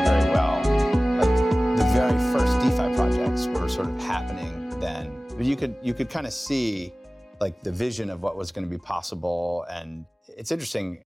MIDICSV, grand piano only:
0, 0, Header, 1, 2, 480
1, 0, Start_track
1, 0, Tempo, 582524
1, 762, Time_signature, 4, 2, 24, 8
1, 8884, End_track
2, 0, Start_track
2, 0, Title_t, "Grand piano"
2, 0, Program_c, 0, 0
2, 0, Control_c, 0, 64, 127
2, 0, Note_on_c, 0, 61, 90
2, 0, Note_on_c, 0, 68, 64
2, 0, Note_on_c, 0, 73, 86
2, 0, Note_on_c, 0, 76, 68
2, 0, Note_on_c, 0, 85, 88
2, 48, Note_off_c, 0, 76, 0
2, 48, Note_on_c, 0, 76, 84
2, 273, Note_off_c, 0, 76, 0
2, 292, Note_on_c, 0, 76, 70
2, 424, Note_off_c, 0, 76, 0
2, 527, Note_off_c, 0, 68, 0
2, 527, Note_on_c, 0, 68, 66
2, 753, Note_off_c, 0, 68, 0
2, 766, Note_on_c, 0, 59, 72
2, 771, Control_c, 0, 64, 0
2, 774, Note_off_c, 0, 85, 0
2, 775, Note_off_c, 0, 61, 0
2, 778, Note_off_c, 0, 73, 0
2, 902, Control_c, 0, 64, 127
2, 992, Note_off_c, 0, 59, 0
2, 1005, Note_on_c, 0, 69, 88
2, 1140, Note_off_c, 0, 69, 0
2, 1245, Note_on_c, 0, 59, 64
2, 1471, Note_off_c, 0, 59, 0
2, 1485, Note_on_c, 0, 78, 89
2, 1711, Note_off_c, 0, 78, 0
2, 1726, Note_on_c, 0, 59, 80
2, 1952, Note_off_c, 0, 59, 0
2, 1970, Note_on_c, 0, 71, 79
2, 2193, Note_off_c, 0, 71, 0
2, 2205, Note_on_c, 0, 71, 69
2, 2340, Note_off_c, 0, 71, 0
2, 2444, Note_on_c, 0, 66, 61
2, 2671, Note_off_c, 0, 66, 0
2, 2689, Note_on_c, 0, 59, 69
2, 2914, Note_off_c, 0, 59, 0
2, 2926, Note_on_c, 0, 69, 84
2, 3061, Note_off_c, 0, 69, 0
2, 3167, Note_on_c, 0, 59, 61
2, 3392, Note_off_c, 0, 59, 0
2, 3407, Note_on_c, 0, 78, 88
2, 3632, Note_off_c, 0, 78, 0
2, 3648, Note_on_c, 0, 59, 84
2, 3873, Note_off_c, 0, 59, 0
2, 3888, Note_on_c, 0, 71, 85
2, 4113, Note_off_c, 0, 71, 0
2, 4126, Note_on_c, 0, 71, 63
2, 4261, Note_off_c, 0, 71, 0
2, 4371, Note_on_c, 0, 66, 65
2, 4595, Note_off_c, 0, 66, 0
2, 4608, Note_on_c, 0, 60, 76
2, 4612, Control_c, 0, 64, 0
2, 4744, Control_c, 0, 64, 127
2, 4833, Note_off_c, 0, 60, 0
2, 4851, Note_on_c, 0, 72, 85
2, 4983, Note_off_c, 0, 72, 0
2, 5086, Note_on_c, 0, 60, 64
2, 5312, Note_off_c, 0, 60, 0
2, 5325, Note_on_c, 0, 84, 86
2, 5551, Note_off_c, 0, 84, 0
2, 5561, Note_on_c, 0, 60, 81
2, 5790, Note_off_c, 0, 60, 0
2, 5800, Note_on_c, 0, 75, 81
2, 6029, Note_off_c, 0, 75, 0
2, 6043, Note_on_c, 0, 75, 64
2, 6180, Note_off_c, 0, 75, 0
2, 6287, Note_on_c, 0, 68, 65
2, 6513, Note_off_c, 0, 68, 0
2, 6529, Note_on_c, 0, 60, 67
2, 6754, Note_off_c, 0, 60, 0
2, 6770, Note_on_c, 0, 72, 79
2, 6903, Note_off_c, 0, 72, 0
2, 7006, Note_on_c, 0, 60, 64
2, 7232, Note_off_c, 0, 60, 0
2, 7246, Note_on_c, 0, 84, 86
2, 7472, Note_off_c, 0, 84, 0
2, 7488, Note_on_c, 0, 60, 81
2, 7713, Note_off_c, 0, 60, 0
2, 7732, Note_on_c, 0, 80, 80
2, 7955, Note_off_c, 0, 80, 0
2, 7974, Note_on_c, 0, 68, 60
2, 8196, Note_off_c, 0, 68, 0
2, 8214, Note_on_c, 0, 75, 81
2, 8345, Note_off_c, 0, 75, 0
2, 8451, Control_c, 0, 64, 0
2, 8884, End_track
0, 0, End_of_file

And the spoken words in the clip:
very well, like the very first DeFi projects were sort of happening then. You could you could kind of see like the vision of what was going to be possible, and it's interesting.